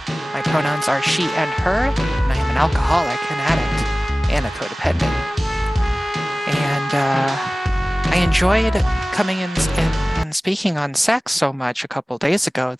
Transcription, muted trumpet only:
0.07 1.21 G#4 loud
1.19 1.98 A4 loud
1.97 2.34 B4 loud
2.35 2.75 A4 loud
2.74 4.75 G#4 loud
5.00 5.41 G#4 loud
5.39 5.79 A4 loud
5.77 7.31 G#4 loud
7.29 8.46 F#4 loud
8.44 8.81 E4 loud
8.81 9.28 F#4 loud
9.57 10.23 A4 loud

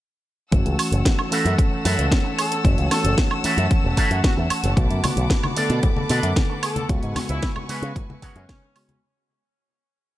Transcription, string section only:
0.52 4.73 C#5 medium
0.52 8.98 F#5 medium
0.52 6.85 A5 medium
0.52 4.73 E6 medium
4.77 6.87 B4 medium
4.77 6.87 D6 medium
6.89 9.00 B4 medium
6.89 9.00 G#5 medium
6.89 9.00 C#6 medium

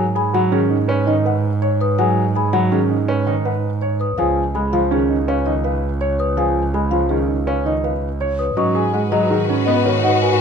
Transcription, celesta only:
0.16 0.40 B5 medium
1.81 2.05 D#6 medium
2.00 2.23 G#5 medium
2.36 2.60 B5 medium
4.01 4.24 D#6 medium
4.19 4.42 G#5 medium
4.55 4.79 B5 medium
6.20 6.43 D#6 medium
6.38 6.62 G#5 medium
6.74 6.98 B5 medium
8.39 8.63 D#6 medium
8.57 8.81 C#6 medium
8.75 8.99 G#5 medium
9.12 9.36 A#5 medium
10.04 10.28 F#5 medium
10.22 10.41 G#5 medium

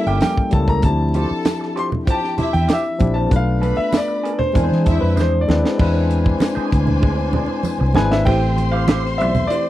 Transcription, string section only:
0.00 0.16 E4 medium
0.00 0.16 E5 loud
1.15 1.73 A4 medium
1.15 1.73 A5 medium
2.07 2.32 G4 medium
2.07 2.32 G5 medium
2.39 2.64 E4 medium
2.39 2.64 E5 loud
3.61 4.21 B4 medium
3.61 4.20 B5 medium
4.55 4.80 G#4 medium
4.55 4.80 G#5 medium
4.87 5.12 E4 loud
4.87 5.11 E5 loud
5.80 8.23 D4 medium
5.80 8.23 C5 medium
5.80 8.23 G#5 medium
8.27 9.70 C5 medium
8.27 9.70 C6 loud

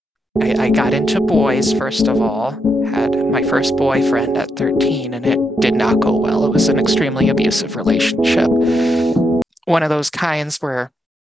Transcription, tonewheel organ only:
0.36 0.81 A3 medium
0.36 0.81 F#4 medium
0.36 0.81 G#4 medium
0.84 1.30 A3 medium
0.84 1.30 F#4 medium
0.84 1.30 G#4 medium
1.34 1.64 A3 medium
1.34 1.64 F#4 medium
1.34 1.64 G#4 medium
1.66 1.79 A3 medium
1.66 1.79 F#4 medium
1.66 1.79 G#4 medium
2.15 2.28 A3 medium
2.15 2.28 F#4 medium
2.15 2.28 G#4 medium
2.96 3.42 C#4 medium
2.96 3.42 F#4 medium
2.96 3.42 G#4 medium
3.45 3.91 C#4 medium
3.45 3.91 F#4 medium
3.45 3.91 G#4 medium
3.95 4.25 C#4 medium
3.95 4.25 F#4 medium
3.95 4.25 G#4 medium
4.27 4.40 C#4 medium
4.27 4.40 F#4 medium
4.27 4.40 G#4 medium
4.76 4.89 C#4 medium
4.76 4.89 F#4 medium
4.76 4.89 G#4 medium
5.57 6.03 A3 medium
5.57 6.03 F#4 medium
5.57 6.03 G#4 medium
6.06 6.51 A3 medium
6.06 6.52 F#4 medium
6.06 6.52 G#4 medium
6.55 6.85 A3 medium
6.55 6.85 F#4 medium
6.55 6.86 G#4 medium
6.88 7.01 A3 medium
6.88 7.01 F#4 medium
6.88 7.01 G#4 medium
7.37 7.49 A3 medium
7.37 7.50 F#4 medium
7.37 7.50 G#4 medium
8.18 8.63 B3 medium
8.18 8.63 E4 medium
8.18 8.64 G#4 loud
8.67 9.12 B3 medium
8.67 9.12 E4 medium
8.67 9.12 G#4 medium
9.16 9.42 B3 medium
9.16 9.42 E4 medium
9.16 9.42 G#4 medium

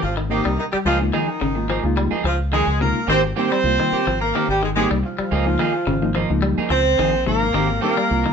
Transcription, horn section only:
0.02 0.15 F3 medium
0.02 0.15 F4 medium
0.30 0.56 D#3 medium
0.30 0.56 D#4 medium
0.59 0.65 D#3 medium
0.59 0.65 D#4 medium
0.73 0.78 G3 medium
0.73 0.78 G4 medium
0.85 0.98 F3 medium
0.85 0.98 F4 medium
1.14 1.94 D#3 medium
1.14 1.94 D#4 medium
2.27 2.39 F3 medium
2.27 2.39 F4 medium
2.53 2.79 G#3 medium
2.53 2.79 G#4 loud
2.81 3.07 A#3 medium
2.81 3.07 A#4 medium
3.09 3.22 C4 medium
3.09 3.22 C5 loud
3.37 4.16 C4 loud
3.37 4.16 C5 loud
4.21 4.46 A#3 medium
4.21 4.46 A#4 medium
4.49 4.63 G3 medium
4.49 4.63 G4 medium
4.64 4.69 G#3 medium
4.64 4.69 G#4 medium
4.76 4.88 G#3 medium
4.76 4.88 G#4 medium
5.05 6.40 F3 medium
5.05 6.40 F4 medium
6.70 7.22 C4 medium
6.70 7.22 C5 loud
7.27 7.78 A#3 medium
7.27 7.78 A#4 medium
7.82 8.33 A#3 medium
7.82 8.33 A#4 loud

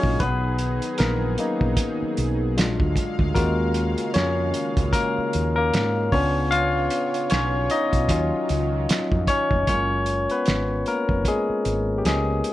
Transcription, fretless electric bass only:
0.04 0.19 A#1 medium
0.21 0.79 B1 loud
1.00 1.35 A#1 loud
1.62 1.77 A#1 medium
2.02 muted fretless electric bass stroke soft
2.18 2.58 B1 medium
2.58 2.78 A#1 loud
2.80 2.95 D2 loud
3.19 3.35 D2 medium
3.36 3.94 D#2 loud
4.16 4.51 F2 medium
4.77 4.92 C#2 medium
5.18 muted fretless electric bass stroke soft
5.35 5.70 D#2 medium
5.74 6.09 G#2 loud
6.13 6.88 C#2 loud
7.32 7.67 B1 medium
7.93 8.08 B1 medium
8.09 8.30 D#2 loud
8.34 muted fretless electric bass stroke soft
8.50 8.86 C#2 medium
9.12 9.27 F2 medium
9.51 9.66 F1 medium
9.68 10.26 F#1 medium
10.48 10.83 G#1 medium
11.09 11.24 F1 medium
11.49 muted fretless electric bass stroke soft
11.66 12.01 G#1 medium
12.05 12.41 C#2 medium

